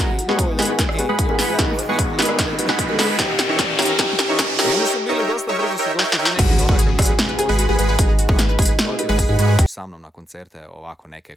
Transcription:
0.00 G#1 G#3 F#4 G#4 B4 F#5 A#5, riser
0.19 closed hi-hat
0.28 G#1 G#3 B3 F#4 G#4 B4 F#5 C#6, snare
0.39 kick, closed hi-hat
0.59 G#1 G#3 G#4 B4 F#5 G#5 B5, snare, closed hi-hat
0.62 closed hi-hat
0.65 G#3 B3 F#4, closed hi-hat
0.70 B4
0.79 kick, snare, closed hi-hat
0.89 cross-stick
0.98 G#3 B3 F#4 G#4 B4 G#5, closed hi-hat
1.09 G#1 G#3 G#4 B4 F#5 B5
1.19 kick, closed hi-hat
1.28 G#3 B3 F#4 G#4 A#4 B4 F#5 G#5 B5
1.39 G#1 G#3 G#4 B4 F#5 B5, snare, open hi-hat
1.58 G#1 G#3 B3 D#4 F#4 G#4 A#4 B4 D#5 F#5 A#5, kick, snare, closed hi-hat
1.79 closed hi-hat
1.88 G#1 G#3 B3 F#4 G#4 B4 F#5 C#6
1.99 kick, closed hi-hat
2.19 G#1 G#3 D#4 G#4 B4 D#5 F#5 B5, snare, closed hi-hat
2.22 closed hi-hat
2.25 G#3 B3 F#4, cross-stick, closed hi-hat
2.30 B4
2.39 kick, snare, closed hi-hat
2.58 G#3 B3 D#4 F#4 B4 D#5, closed hi-hat
2.69 G#1 G#3 G#4 B4 F#5 B5, snare
2.79 kick, closed hi-hat
2.88 G#2 G#3 B3 D#4 F#4 G#4 A#4 B4 D#5 F#5 B5
2.99 G#2 G#3 G#4 B4 F#5 B5, snare, open hi-hat
3.18 D#2 E3 C#4 D#4 G4 A#4 C#5 E5 G5, kick, snare, closed hi-hat
3.39 snare, closed hi-hat
3.48 E3 C#4 D#4 G4 A#4 C#5 E5 C#6
3.59 kick, snare, closed hi-hat
3.79 D#4 G4 A#4 C#5 E5 G5 A#5, snare, closed hi-hat
3.82 closed hi-hat
3.85 E3 C#4 D#4, closed hi-hat
3.90 A#4
3.98 E3 C#4 D#4 G4 A#4 C#5 E5 G5, kick, snare, closed hi-hat
4.19 snare, closed hi-hat
4.28 E3 C#4 D#4 G4 A#4 C#5 E5 C#6
4.39 kick, snare, closed hi-hat
4.59 D#4 G4 A#4 C#5 E5 G5 A#5, snare, open hi-hat
4.68 E3 C#4 D#4 A#4
4.79 D#4 A#4 C#5 E5 G5
5.09 D#4 A#4 C#5 E5 C#6
5.19 D#4 A#4 C#5 E5 G5
5.49 D#4 A#4 C#5 E5 C#6
5.59 D#4 A#4 C#5 E5 G5
5.79 D#4 A#4 C#5 E5 G5
5.99 D#4 A#4 C#5 E5 G5, snare
6.12 snare
6.19 D#4 A#4 C#5 E5 G5
6.25 snare
6.39 G#1 G#3 F#4 G#4 B4 F#5 A#5, kick, closed hi-hat, crash, impact
6.49 G#4
6.59 B4, closed hi-hat
6.69 G#1 G#3 G#4 B4 F#5 C#6, kick
6.79 G#4, closed hi-hat
6.89 G#4
6.99 G#1 G#3 F#4 G#4 B4 F#5 G#5 B5, kick, cross-stick, closed hi-hat
7.02 closed hi-hat
7.05 G#4, closed hi-hat
7.19 B4, snare, closed hi-hat
7.29 B4
7.39 G#4 G#5, closed hi-hat
7.49 G#1 G#3 G#4 B4 F#5 B5
7.59 F#4, closed hi-hat
7.69 G#1 G#3 G#4 B4 F#5 G#5 B5
7.79 G#1 G#3 G#4 B4 F#5 B5, closed hi-hat
7.89 B4
7.99 G#1 G#3 D#4 G#4 B4 D#5 F#5 A#5, kick, closed hi-hat
8.09 G#4
8.19 F#4, closed hi-hat
8.29 G#1 G#3 G#4 B4 F#5 C#6, kick
8.39 B4, snare, closed hi-hat
8.49 B4
8.59 G#1 G#3 D#4 G#4 B4 D#5 F#5 B5, kick, closed hi-hat
8.62 closed hi-hat
8.65 G#4, closed hi-hat
8.79 F#4, snare, closed hi-hat
8.89 G#4
8.99 D#4 B4 D#5, closed hi-hat
9.09 G#1 G#3 G#4 B4 F#5 B5
9.19 G#4, kick, closed hi-hat
9.29 G#2 G#3 D#4 G#4 B4 D#5 F#5 B5
9.39 G#2 G#3 F#4 G#4 B4 F#5 B5, closed hi-hat
9.49 G#4
9.59 D#2 D#4 G4 A#4 C#5 D#5 E5 G5, kick, closed hi-hat

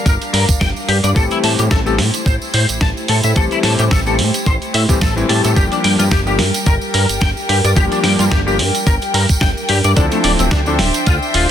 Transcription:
Already playing: G3 D4 A#4 F5
0.06 G1 A#4, kick, closed hi-hat, tambourine
0.21 closed hi-hat, tambourine
0.33 G2 A#4, open hi-hat
0.49 G1, kick, closed hi-hat, tambourine
0.61 G1 G5, kick, snare, closed hi-hat, tambourine
0.76 tambourine
0.88 G2 G4, open hi-hat
1.04 G2 D5, closed hi-hat, tambourine
1.15 A1 E3 G3 A3 C4 E4 G4 A4 C5, kick, closed hi-hat, tambourine
1.31 E4, closed hi-hat, tambourine
1.43 A2 A5, open hi-hat
1.59 A2 G4, closed hi-hat, tambourine
1.71 A1 A4, kick, snare, closed hi-hat, tambourine
1.85 E3 G3 A3 C4 G4 A4, tambourine
1.98 A2, snare, open hi-hat
2.14 closed hi-hat, tambourine
2.26 A1 C5, kick, closed hi-hat, tambourine
2.42 tambourine
2.54 A2 C5, open hi-hat
2.69 A1, closed hi-hat, tambourine
2.81 A1 A5, kick, snare, closed hi-hat, tambourine
2.97 tambourine
3.08 A2 A4, open hi-hat
3.23 A2 E5, closed hi-hat, tambourine
3.35 A1 E3 G3 A3 C4 G4 A4, kick, closed hi-hat, tambourine
3.51 E4, closed hi-hat, tambourine
3.63 A2 A5, snare, open hi-hat
3.79 A2 G4, closed hi-hat, tambourine
3.91 A1 A4, kick, snare, closed hi-hat, tambourine
4.06 E3 G3 A3 C4 G4 A4, tambourine
4.19 A2, open hi-hat
4.34 closed hi-hat, tambourine
4.46 A1 C5, kick, closed hi-hat, tambourine
4.62 closed hi-hat, tambourine
4.74 A2 E5, open hi-hat
4.89 A1 E3 G3 A3 C4 G4, kick, closed hi-hat, tambourine
5.01 A1 A4, kick, snare, closed hi-hat, tambourine
5.16 E3 G3 A3 C4 E4, tambourine
5.28 A2 E3 G3 A3 C4 G4 A5, open hi-hat
5.44 A2 A4, closed hi-hat, tambourine
5.55 G1 F3 G3 A#3 D4 G4 A#4 G5, kick, closed hi-hat, tambourine
5.72 D4, closed hi-hat, tambourine
5.84 G2 G5, open hi-hat
5.99 G2 F4, closed hi-hat, tambourine
6.11 G1 G4, kick, snare, closed hi-hat, tambourine
6.26 F3 G3 A#3 D4 G4, tambourine
6.39 G2, snare, open hi-hat
6.54 closed hi-hat, tambourine
6.66 G1 A#4, kick, closed hi-hat, tambourine
6.81 tambourine
6.94 G2 A#4, open hi-hat
7.09 G1, closed hi-hat, tambourine
7.21 G1 G5, kick, snare, closed hi-hat, tambourine
7.37 tambourine
7.49 G2 G4, open hi-hat
7.64 G2 D5, closed hi-hat, tambourine
7.75 G1 F3 G3 A#3 D4 G4, kick, closed hi-hat, tambourine
7.92 D4, closed hi-hat, tambourine
8.04 G2 G5, snare, open hi-hat
8.19 G2 F4, closed hi-hat, tambourine
8.31 G1 G4, kick, snare, closed hi-hat, tambourine
8.46 F3 G3 A#3 D4 G4, tambourine
8.59 G2, open hi-hat
8.75 closed hi-hat, tambourine
8.87 G1 A#4, kick, closed hi-hat, tambourine
9.02 closed hi-hat, tambourine
9.14 G2 A#4, open hi-hat
9.29 G1, kick, closed hi-hat, tambourine
9.41 G1 G5, kick, snare, closed hi-hat, tambourine
9.57 tambourine
9.69 G2 G4, open hi-hat
9.84 G2 D5, closed hi-hat, tambourine
9.96 D2 F3 C4 D4 E4 A4 C5 E5, kick, closed hi-hat, tambourine
10.11 A3, closed hi-hat, tambourine
10.24 D1 D5, open hi-hat
10.39 D1 C4, closed hi-hat, tambourine
10.51 D2 D4, kick, snare, closed hi-hat, tambourine
10.66 F3 C4 D4 E4 A4, tambourine
10.79 D1, snare, open hi-hat
10.94 closed hi-hat, tambourine
11.06 D2 F4, kick, closed hi-hat, tambourine
11.22 tambourine
11.34 D1 F4, open hi-hat

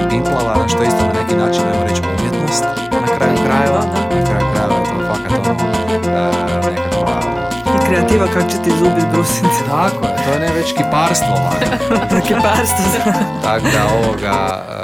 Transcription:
Already playing: A#1
0.10 C#3 F3, low agogo, long guiro, maracas
0.25 F4 F5 F6, high conga, maracas
0.39 high conga, low timbale, low agogo, short guiro, maracas
0.54 F2 A3 A#3 C4 A#4 A#5, high conga, short guiro, maracas
0.69 F3 A#3, high conga, low conga, low agogo, long guiro, maracas
0.84 F3 A3 F4 F5, high conga, low conga, low agogo, maracas
0.98 F2, high conga, low timbale, low agogo, short guiro, maracas
1.14 F3 A3 A4 A5, high conga, short guiro, maracas
1.28 C3 F3 F4 F5, low agogo, long guiro, maracas
1.58 A3 A4 A5, high conga, low timbale, low agogo, short guiro, maracas
1.73 F2 F3 F4 F5, short guiro, maracas
1.88 C3 F3, high conga, low agogo, long guiro, maracas
2.03 C3 D#3 C4 C5 C6, high conga, low agogo
2.18 A#1 C3 F3, high conga, low timbale, short guiro, maracas
2.32 A#3 A#4 A#5, high conga, short guiro, maracas
2.47 C#3 F3, high conga, low agogo, long guiro, maracas
2.62 F4 F5 F6, high conga, maracas
2.77 high conga, low timbale, low agogo, short guiro, maracas
2.91 F2 A3 A#3 C4 A#4 A#5, high conga, short guiro, maracas
3.06 F3 A#3, high conga, low conga, low agogo, long guiro, maracas
3.21 F3 A3 F4 F5, high conga, low conga, low agogo, maracas
3.36 F2, high conga, low timbale, low agogo, short guiro, maracas
3.51 F3 A3 A4 A5, high conga, short guiro, maracas
3.66 C3 F3 F4 F5, low agogo, long guiro, maracas
3.81 high conga, maracas
3.95 A3 A4 A5, high conga, low timbale, low agogo, short guiro, maracas
4.10 C2 F3 F4 F5, high conga, short guiro, maracas
4.25 C3 F3, high conga, low agogo, long guiro, maracas
4.40 C3 D#3 C4 C5 C6, high conga, low agogo
4.55 A#1 C3 F3, high conga, low timbale, short guiro, maracas
4.70 A#3 A#4 A#5, high conga, short guiro, maracas
4.85 C#3 F3, high conga, low agogo, long guiro, maracas
4.99 F4 F5 F6, high conga
5.14 high conga, low timbale, low agogo, short guiro, maracas
5.29 A#2 A3 A#3 C4 A#4 A#5, high conga, short guiro, maracas
5.44 F3 A#3, high conga, low conga, low agogo, long guiro, maracas
5.58 F3 A3 F4 F5, low agogo, maracas
5.73 F2, high conga, low timbale, low agogo, short guiro, maracas
5.87 F3 A3 A4 A5, high conga, short guiro, maracas
6.02 C3 F3 F4 F5, high conga, low agogo, long guiro, maracas
6.18 high conga
6.32 A3 A4 A5, high conga, low timbale, low agogo, short guiro, maracas
6.47 F2 F3 F4 F5, high conga, short guiro, maracas
6.62 C3 F3, high conga, low agogo, long guiro, maracas
6.76 C4 C5 C6, high conga, low agogo
6.92 A#1 C3 F3, high conga, low timbale, short guiro, maracas
7.06 A#3 A#4 A#5, high conga, short guiro, maracas
7.21 C#3 F3, high conga, low agogo, long guiro, maracas
7.36 F4 F5 F6, high conga
7.51 high conga, low timbale, low agogo, short guiro, maracas
7.66 F2 A3 A#3 C4 A#4 A#5, high conga, short guiro, maracas
7.81 high conga, low conga, low agogo, long guiro, maracas
7.95 F3 F#3 A#3 F4 F5, high conga, low conga, low agogo
8.10 F2, high conga, low timbale, low agogo, short guiro, maracas
8.25 F3 A3 A4 A5, high conga, short guiro, maracas
8.40 F3 F4 F5, low agogo, long guiro, maracas
8.55 maracas
8.69 A3 A4 A5, high conga, high timbale, low agogo, short guiro, maracas
8.84 A2 F3 F4 F5, high conga, high timbale, short guiro, maracas
8.99 high conga, low agogo, long guiro, maracas
9.14 C4 C5 C6, high conga, low timbale, low agogo, maracas
9.28 A#2, high conga, low timbale, short guiro, maracas
9.43 A#3 A#4 A#5, high conga, low timbale, short guiro, maracas
9.58 C#3 A#3 C4, high conga, low agogo, long guiro, maracas
9.73 high conga
9.83 C5
9.88 C#5, high conga, low timbale, low agogo, short guiro, maracas
10.02 F2 F5, high conga, short guiro, maracas
10.17 C#3 A#3 C4, high conga, low conga, low agogo, long guiro, maracas
10.32 D#5, high conga, low conga, low agogo, maracas
10.47 F2, high conga, low timbale, low agogo, short guiro, maracas
10.62 C#5, high conga, short guiro, maracas
10.76 D#3 A3 C4 F5, high conga, low agogo, long guiro, maracas
10.92 high conga
11.06 D#5, high conga, low timbale, low agogo, short guiro, maracas
11.21 C2 F5, high conga, short guiro, maracas
11.36 high conga, low agogo, long guiro, maracas
11.50 C2 D#3 A3 C4 D#5, low agogo, maracas
11.65 A#1, high conga, low timbale, short guiro, maracas
11.80 C#5, high conga, short guiro, maracas
11.95 F5, high conga, low agogo, long guiro, maracas
12.10 C#3 A#3 C4, high conga, maracas
12.25 F5, high conga, low timbale, low agogo, short guiro, maracas
12.39 F2 A5, high conga, short guiro, maracas
12.54 high conga, low conga, low agogo, long guiro, maracas
12.69 F#5, high conga, low agogo
12.83 F2 C#3 A#3 C4, high conga, low timbale, low agogo, short guiro, maracas
12.99 F5, high conga, short guiro, maracas
13.13 D#3 A3 C4 A5, low agogo, long guiro, maracas
13.29 high conga
13.43 high conga, low timbale, low agogo, short guiro, maracas
13.58 C2, high conga, short guiro, maracas
13.73 high conga, high timbale, low agogo, long guiro, maracas
13.83 high timbale
13.87 D#3 A3 C4, high conga, low agogo, maracas
13.93 high timbale
14.03 A#1, high conga, low timbale, short guiro, maracas
14.13 low timbale
14.18 short guiro, maracas
14.23 low timbale
14.31 C#3 A#3 C4 A#5, low agogo, long guiro, maracas
14.47 C#5, high conga

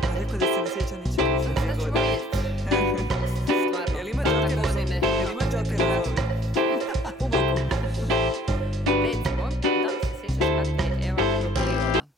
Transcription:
0.03 A1, kick, cross-stick, closed hi-hat, cowbell
0.29 closed hi-hat
0.40 E4 G4 A4 C5, closed hi-hat
0.66 A4 C5, closed hi-hat, cowbell
0.80 kick, closed hi-hat
1.05 B1, closed hi-hat
1.18 C2 E4 G4 A4 C5, closed hi-hat
1.42 closed hi-hat
1.56 A1, kick, cross-stick, closed hi-hat, cowbell
1.80 A4 C5, closed hi-hat
1.94 E4 G4 A4 C5, open hi-hat
2.19 closed hi-hat
2.32 G1, kick, closed hi-hat, cowbell
2.58 closed hi-hat
2.71 D4 F#4 G4 B4, closed hi-hat
2.98 A1, closed hi-hat
3.10 B1, kick, cross-stick, closed hi-hat, cowbell
3.36 closed hi-hat
3.47 D4 F#4 G4 B4, closed hi-hat
3.73 G4 B4, closed hi-hat, cowbell
3.87 kick, closed hi-hat
4.13 C2, closed hi-hat
4.25 D2 E4 G4 A4 C5, closed hi-hat
4.49 closed hi-hat
4.64 C2, kick, cross-stick, closed hi-hat, cowbell
4.87 A4 C5, closed hi-hat
5.02 G1 E4 G4 A4 C5, open hi-hat
5.26 closed hi-hat
5.40 A1, kick, closed hi-hat, cowbell
5.65 closed hi-hat
5.78 E4 G4 A4 C5, closed hi-hat
6.04 B1, closed hi-hat
6.16 A1, kick, cross-stick, closed hi-hat, cowbell
6.42 closed hi-hat
6.54 E4 G4 A4 C5, closed hi-hat
6.80 A4 C5, closed hi-hat, cowbell
6.94 kick, closed hi-hat
7.20 B1, closed hi-hat
7.32 C2 E4 G4 A4 C5, closed hi-hat
7.56 cross-stick, closed hi-hat
7.71 A1, kick, cross-stick, closed hi-hat, cowbell
7.94 A4 C5, closed hi-hat
8.10 E4 G4 A4 C5, open hi-hat
8.34 closed hi-hat
8.48 G1, kick, closed hi-hat, cowbell
8.73 closed hi-hat
8.86 D4 F#4 G4 B4, closed hi-hat
9.13 A1, closed hi-hat
9.25 B1, kick, cross-stick, closed hi-hat, cowbell
9.51 closed hi-hat
9.62 D4 F#4 G4 B4, closed hi-hat
9.88 G4 B4, closed hi-hat, cowbell
10.03 kick, closed hi-hat
10.28 C2, closed hi-hat
10.40 D2 E4 G4 A4 C5, closed hi-hat
10.65 closed hi-hat
10.78 C2, kick, cross-stick, closed hi-hat, cowbell
11.02 closed hi-hat
11.17 G1 E4 G4 A4 C5, open hi-hat
11.41 closed hi-hat
11.56 A1 E3 C4 G4, kick, closed hi-hat, cowbell, vibraslap
11.81 closed hi-hat
11.94 E4 G4 A4 C5, closed hi-hat

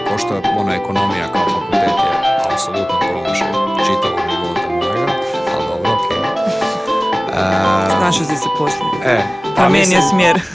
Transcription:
Already playing: B1 B2 D4 G4 B4 D5
0.06 B4, cross-stick, low agogo
0.17 F4, closed hi-hat, low conga, shekere
0.31 G4, high conga
0.44 B1 G3 E4 G5, muted clean electric guitar stroke, kick, cross-stick, low agogo, shekere
0.58 G4
0.69 G4 B4, closed hi-hat, high conga, low conga, shekere
0.96 B1 B2 B4, kick, snare, low agogo, shekere
1.09 A4, snare
1.22 E4, shekere
1.35 G4 B4, snare, low agogo
1.47 A1 G3, kick, snare, high conga, shekere
1.60 A4, high conga
1.72 B1 D4 G4 F5, snare, low conga, low agogo, shekere
1.87 B4, snare, high conga
1.97 C2 C3 D4 E4 C5 D5 G5, kick, crash, shekere
2.12 cross-stick, low agogo
2.23 E4 E5 G5, closed hi-hat, shekere
2.38 closed hi-hat, high conga
2.49 G3 D5, kick, cross-stick, closed hi-hat, low agogo, shekere
2.74 G4 E5, closed hi-hat, low conga, shekere
2.89 B4, closed hi-hat, shekere
3.01 C2 C3 E4 A4, kick, cross-stick, closed hi-hat, low agogo, shekere
3.15 G4
3.25 G2 G4 E5, closed hi-hat, high conga, shekere
3.41 A4, cross-stick, closed hi-hat, low agogo
3.53 G3 C5, kick, closed hi-hat, shekere
3.67 E4, shekere
3.77 E4 C5, cross-stick, closed hi-hat, high conga, low conga, low agogo, shekere
3.92 closed hi-hat, shekere
4.03 F2 F3 F4 G4 D5, kick, closed hi-hat, shekere
4.17 cross-stick, low agogo
4.28 E4 A4 C5, closed hi-hat, shekere
4.44 G4, closed hi-hat, high conga
4.56 C4 G4, kick, cross-stick, closed hi-hat, low agogo, shekere
4.70 F4
4.81 G4 C5 D5, closed hi-hat, low conga, shekere
4.96 F4, closed hi-hat, shekere
5.07 F2 C3 E4 G4 C5, kick, cross-stick, closed hi-hat, low agogo, shekere
5.22 G4
5.34 C2 E4 A4, closed hi-hat, high conga, shekere
5.47 G4, cross-stick, closed hi-hat, low agogo
5.59 C4 A4, kick, closed hi-hat, shekere
5.74 shekere
5.85 G4 B4, cross-stick, closed hi-hat, high conga, low conga, low agogo, shekere
5.99 closed hi-hat, shekere
6.10 A1 A2 A3 C4 A4 B4 D5, kick, closed hi-hat, shekere
6.14 E4 B4
6.24 cross-stick, low agogo
6.36 E5, muted nylon-string guitar stroke, closed hi-hat
6.50 closed hi-hat, high conga
6.61 A3 D5, kick, cross-stick, closed hi-hat, low agogo, shekere
6.87 E4 C5, closed hi-hat, low conga, shekere
7.00 B4, closed hi-hat
7.12 A1 E3 C4 A4, kick, cross-stick, closed hi-hat, low agogo, shekere
7.27 G4
7.38 E2 E4 G4, closed hi-hat, high conga, shekere
7.52 cross-stick, closed hi-hat, low agogo
7.64 A3 C5, kick, closed hi-hat, shekere
7.78 A4, shekere
7.90 C4 B4, cross-stick, closed hi-hat, high conga, low agogo, shekere
8.03 closed hi-hat, shekere
8.16 B1 B2 D4 G4, kick, closed hi-hat, shekere
8.29 cross-stick, low agogo, shekere
8.41 D4 B4, closed hi-hat, shekere
8.54 closed hi-hat, high conga, shekere
8.67 G3 G4, kick, cross-stick, closed hi-hat, low agogo, shekere
8.81 B4
8.93 G4, closed hi-hat, low conga
9.06 F4, closed hi-hat, high conga, shekere
9.18 B1 B2 D4 G4, kick, cross-stick, closed hi-hat, low agogo, shekere
9.32 shekere
9.44 D2 G4 A4, closed hi-hat, high conga, shekere
9.58 cross-stick, closed hi-hat, low agogo, shekere
9.69 G3 A4, kick, closed hi-hat, high conga, shekere
9.83 G4
9.95 D4 B4 G5, cross-stick, closed hi-hat, high conga, low conga, low agogo, shekere
10.10 closed hi-hat, shekere
10.20 C2 E4 C5 D5 A5, muted nylon-string guitar stroke, kick, closed hi-hat, shekere

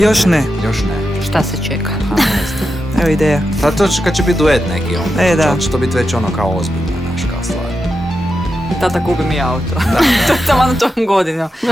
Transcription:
Already playing: G1 G2 G3 A#4
0.18 A1 A2 A3 A4, snare, ride
0.39 G4
0.54 ride
0.59 G4
0.78 G1 G2 G3, kick, ride
1.14 ride
1.39 G1 G2 G3, snare, ride
1.76 ride
2.00 G1 G2 G3, kick, ride
2.36 C2 C3 C4, kick, ride
2.61 snare, ride
2.97 G1 G2 G3, kick, ride
3.22 ride
3.58 A1 A2 A3, kick, ride
3.83 A5, snare, ride
4.05 G5
4.19 G1 G2 G3, kick, ride
4.24 E5
4.44 E1 E2 E3 D5, kick, crash
4.65 B4
4.80 ride
4.86 A4
5.04 G1 G2 G3 A4, snare, ride
5.25 G4
5.41 ride
5.45 G4
5.65 F1 F2 F3, kick, ride
6.02 ride
6.26 E1 E2 E3, snare, ride
6.63 ride
6.87 F1 F2 F3, kick, ride
7.23 A#1 A#2 A#3, kick, ride
7.48 D5, snare, ride
7.71 E5
7.84 F1 F2 F3, kick, ride
7.91 G5
8.10 A5, ride
8.31 B5
8.44 E1 E2 E3, kick, ride
8.52 A5
8.70 F1 F2 F3 G5, snare, ride
9.06 A#1 A#2 A#3, snare
9.19 snare
9.30 E1 E2 E3, kick, crash
9.66 E1 E2, ride
9.90 A#1 A#2 A#3, snare, ride
10.27 E1 E2, ride
10.52 E1 E2 E3, kick, ride

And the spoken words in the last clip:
Još ne. Još ne. Šta se čeka? Ha, ne znam. Evo ideja. Pa to će, kad će biti duet neki onda, E, to će, da. ali će to biti već ono kao ozbiljna naš kao stvar. Tata kupi mi auto. Da, to je tamo na tom godinu